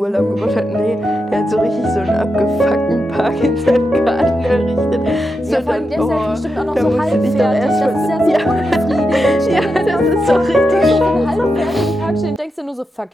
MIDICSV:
0, 0, Header, 1, 2, 480
1, 0, Start_track
1, 0, Key_signature, 5, "minor"
1, 0, Tempo, 561272
1, 157, Time_signature, 6, 3, 24, 8
1, 1115, Tempo, 534283
1, 3995, Tempo, 588235
1, 5915, Tempo, 548948
1, 6395, Tempo, 521739
1, 9275, Tempo, 571973
1, 9755, Tempo, 639659
1, 10690, End_track
2, 0, Start_track
2, 0, Title_t, "Upright piano"
2, 0, Program_c, 0, 0
2, 142, Note_on_c, 0, 71, 52
2, 157, Note_on_c, 0, 44, 36
2, 297, Control_c, 0, 64, 127
2, 392, Note_off_c, 0, 71, 0
2, 399, Note_on_c, 0, 73, 50
2, 407, Note_on_c, 0, 56, 32
2, 636, Note_on_c, 0, 75, 56
2, 639, Note_off_c, 0, 73, 0
2, 646, Note_on_c, 0, 68, 36
2, 648, Note_on_c, 0, 63, 29
2, 787, Note_off_c, 0, 56, 0
2, 859, Note_off_c, 0, 68, 0
2, 860, Note_off_c, 0, 63, 0
2, 877, Note_off_c, 0, 75, 0
2, 882, Note_on_c, 0, 78, 60
2, 892, Note_on_c, 0, 63, 30
2, 896, Note_on_c, 0, 68, 35
2, 1097, Note_off_c, 0, 63, 0
2, 1100, Note_off_c, 0, 68, 0
2, 1115, Note_off_c, 0, 78, 0
2, 1128, Note_on_c, 0, 80, 48
2, 1142, Note_on_c, 0, 51, 33
2, 1357, Note_on_c, 0, 76, 59
2, 1360, Note_off_c, 0, 80, 0
2, 1367, Note_on_c, 0, 68, 36
2, 1368, Note_on_c, 0, 63, 33
2, 1509, Note_off_c, 0, 51, 0
2, 1552, Note_off_c, 0, 44, 0
2, 1573, Note_off_c, 0, 63, 0
2, 1573, Note_off_c, 0, 68, 0
2, 1590, Note_off_c, 0, 76, 0
2, 1595, Note_on_c, 0, 78, 53
2, 1600, Note_on_c, 0, 40, 41
2, 1604, Control_c, 0, 64, 0
2, 1760, Control_c, 0, 64, 127
2, 1811, Note_on_c, 0, 76, 59
2, 1823, Note_on_c, 0, 56, 34
2, 1828, Note_off_c, 0, 78, 0
2, 2049, Note_on_c, 0, 75, 60
2, 2053, Note_off_c, 0, 76, 0
2, 2059, Note_on_c, 0, 68, 39
2, 2062, Note_on_c, 0, 61, 35
2, 2200, Note_off_c, 0, 56, 0
2, 2272, Note_off_c, 0, 68, 0
2, 2273, Note_off_c, 0, 61, 0
2, 2280, Note_on_c, 0, 73, 68
2, 2290, Note_off_c, 0, 75, 0
2, 2294, Note_on_c, 0, 61, 38
2, 2297, Note_on_c, 0, 68, 43
2, 2511, Note_off_c, 0, 61, 0
2, 2513, Note_off_c, 0, 68, 0
2, 2532, Note_on_c, 0, 52, 38
2, 2775, Note_on_c, 0, 68, 42
2, 2776, Note_on_c, 0, 61, 35
2, 2919, Note_off_c, 0, 52, 0
2, 2985, Note_off_c, 0, 40, 0
2, 2990, Note_off_c, 0, 61, 0
2, 2990, Note_off_c, 0, 68, 0
2, 3004, Note_on_c, 0, 70, 60
2, 3007, Note_off_c, 0, 73, 0
2, 3016, Note_on_c, 0, 39, 49
2, 3028, Control_c, 0, 64, 0
2, 3189, Control_c, 0, 64, 127
2, 3236, Note_on_c, 0, 71, 62
2, 3246, Note_off_c, 0, 70, 0
2, 3246, Note_on_c, 0, 58, 42
2, 3467, Note_on_c, 0, 73, 63
2, 3477, Note_on_c, 0, 63, 37
2, 3483, Note_on_c, 0, 67, 41
2, 3487, Note_off_c, 0, 71, 0
2, 3641, Note_off_c, 0, 58, 0
2, 3709, Note_off_c, 0, 63, 0
2, 3712, Note_off_c, 0, 67, 0
2, 3722, Note_off_c, 0, 39, 0
2, 3730, Note_off_c, 0, 73, 0
2, 3735, Note_on_c, 0, 76, 64
2, 3741, Note_on_c, 0, 40, 46
2, 3760, Control_c, 0, 64, 0
2, 3896, Control_c, 0, 64, 127
2, 3985, Note_on_c, 0, 71, 55
2, 3989, Note_off_c, 0, 76, 0
2, 3991, Note_on_c, 0, 56, 35
2, 4213, Note_on_c, 0, 73, 50
2, 4219, Note_off_c, 0, 71, 0
2, 4221, Note_on_c, 0, 61, 36
2, 4224, Note_on_c, 0, 68, 39
2, 4364, Note_off_c, 0, 56, 0
2, 4437, Note_off_c, 0, 61, 0
2, 4439, Note_off_c, 0, 68, 0
2, 4440, Note_off_c, 0, 40, 0
2, 4443, Note_on_c, 0, 75, 52
2, 4457, Note_off_c, 0, 73, 0
2, 4458, Note_on_c, 0, 39, 39
2, 4476, Control_c, 0, 64, 0
2, 4600, Control_c, 0, 64, 127
2, 4705, Note_on_c, 0, 59, 30
2, 4950, Note_on_c, 0, 63, 29
2, 4952, Note_on_c, 0, 68, 33
2, 5089, Note_off_c, 0, 59, 0
2, 5162, Note_off_c, 0, 39, 0
2, 5165, Note_off_c, 0, 63, 0
2, 5166, Note_off_c, 0, 68, 0
2, 5177, Note_off_c, 0, 75, 0
2, 5181, Note_on_c, 0, 39, 41
2, 5202, Control_c, 0, 64, 0
2, 5329, Control_c, 0, 64, 127
2, 5430, Note_on_c, 0, 58, 29
2, 5675, Note_on_c, 0, 63, 30
2, 5677, Note_on_c, 0, 67, 33
2, 5820, Note_off_c, 0, 58, 0
2, 5855, Note_on_c, 0, 44, 41
2, 5888, Note_off_c, 0, 63, 0
2, 5889, Note_off_c, 0, 39, 0
2, 5890, Note_off_c, 0, 67, 0
2, 5901, Note_on_c, 0, 71, 51
2, 5932, Control_c, 0, 64, 0
2, 6078, Control_c, 0, 64, 127
2, 6137, Note_on_c, 0, 73, 54
2, 6148, Note_off_c, 0, 71, 0
2, 6148, Note_on_c, 0, 56, 34
2, 6375, Note_on_c, 0, 75, 58
2, 6384, Note_on_c, 0, 63, 32
2, 6385, Note_off_c, 0, 73, 0
2, 6391, Note_on_c, 0, 68, 33
2, 6539, Note_off_c, 0, 56, 0
2, 6611, Note_off_c, 0, 63, 0
2, 6616, Note_off_c, 0, 68, 0
2, 6632, Note_off_c, 0, 75, 0
2, 6638, Note_on_c, 0, 78, 63
2, 6650, Note_on_c, 0, 63, 32
2, 6651, Note_on_c, 0, 68, 35
2, 6863, Note_off_c, 0, 63, 0
2, 6864, Note_off_c, 0, 68, 0
2, 6881, Note_off_c, 0, 78, 0
2, 6886, Note_on_c, 0, 80, 48
2, 6889, Note_on_c, 0, 51, 33
2, 7114, Note_on_c, 0, 76, 62
2, 7120, Note_off_c, 0, 80, 0
2, 7121, Note_on_c, 0, 63, 33
2, 7132, Note_on_c, 0, 68, 35
2, 7262, Note_off_c, 0, 51, 0
2, 7283, Note_off_c, 0, 44, 0
2, 7331, Note_off_c, 0, 63, 0
2, 7337, Note_off_c, 0, 68, 0
2, 7351, Note_off_c, 0, 76, 0
2, 7353, Note_on_c, 0, 78, 52
2, 7359, Note_on_c, 0, 40, 41
2, 7368, Control_c, 0, 64, 0
2, 7497, Control_c, 0, 64, 127
2, 7591, Note_off_c, 0, 78, 0
2, 7600, Note_on_c, 0, 76, 60
2, 7610, Note_on_c, 0, 56, 35
2, 7836, Note_off_c, 0, 76, 0
2, 7836, Note_on_c, 0, 75, 65
2, 7845, Note_on_c, 0, 61, 35
2, 7847, Note_on_c, 0, 68, 39
2, 7986, Note_off_c, 0, 56, 0
2, 8056, Note_off_c, 0, 61, 0
2, 8056, Note_off_c, 0, 68, 0
2, 8074, Note_off_c, 0, 75, 0
2, 8079, Note_on_c, 0, 73, 70
2, 8084, Note_on_c, 0, 61, 39
2, 8093, Note_on_c, 0, 68, 43
2, 8291, Note_off_c, 0, 61, 0
2, 8296, Note_off_c, 0, 68, 0
2, 8307, Note_on_c, 0, 52, 37
2, 8551, Note_on_c, 0, 61, 40
2, 8557, Note_on_c, 0, 68, 42
2, 8686, Note_off_c, 0, 52, 0
2, 8749, Note_off_c, 0, 40, 0
2, 8763, Note_off_c, 0, 61, 0
2, 8766, Note_off_c, 0, 68, 0
2, 8769, Note_on_c, 0, 70, 73
2, 8777, Note_on_c, 0, 39, 49
2, 8786, Note_off_c, 0, 73, 0
2, 8799, Control_c, 0, 64, 0
2, 8960, Control_c, 0, 64, 127
2, 9019, Note_off_c, 0, 70, 0
2, 9029, Note_on_c, 0, 71, 72
2, 9036, Note_on_c, 0, 58, 45
2, 9275, Note_off_c, 0, 71, 0
2, 9279, Note_on_c, 0, 73, 79
2, 9291, Note_on_c, 0, 63, 38
2, 9295, Note_on_c, 0, 67, 43
2, 9417, Note_off_c, 0, 58, 0
2, 9484, Note_off_c, 0, 39, 0
2, 9493, Note_off_c, 0, 63, 0
2, 9496, Note_off_c, 0, 67, 0
2, 9509, Note_on_c, 0, 75, 82
2, 9510, Note_off_c, 0, 73, 0
2, 9519, Note_on_c, 0, 39, 57
2, 9525, Control_c, 0, 64, 0
2, 9655, Control_c, 0, 64, 127
2, 9772, Note_on_c, 0, 58, 38
2, 9985, Note_off_c, 0, 75, 0
2, 9986, Note_on_c, 0, 70, 64
2, 9995, Note_on_c, 0, 61, 37
2, 9998, Note_on_c, 0, 67, 41
2, 10136, Note_off_c, 0, 58, 0
2, 10206, Note_off_c, 0, 61, 0
2, 10208, Note_off_c, 0, 67, 0
2, 10209, Note_off_c, 0, 39, 0
2, 10225, Note_off_c, 0, 70, 0
2, 10229, Note_on_c, 0, 68, 52
2, 10240, Control_c, 0, 64, 0
2, 10241, Note_on_c, 0, 32, 43
2, 10397, Control_c, 0, 64, 127
2, 10474, Note_on_c, 0, 56, 33
2, 10690, Note_off_c, 0, 32, 0
2, 10690, Note_off_c, 0, 56, 0
2, 10690, Note_off_c, 0, 68, 0
2, 10690, End_track
0, 0, End_of_file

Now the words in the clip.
Urlaub gemacht hat. Nee, der hat so richtig so einen abgefuckten Park in seinem Garten errichtet. So Ja, vor allem, dann, der ist ja oh, bestimmt auch noch so doch halbfertig. Das ist ja so Ja. unbefriedigend. Stell Ja, dir das, ist vor. so richtig du hast so einen halbfertigen Park stehen und denkst dir nur so, fuck,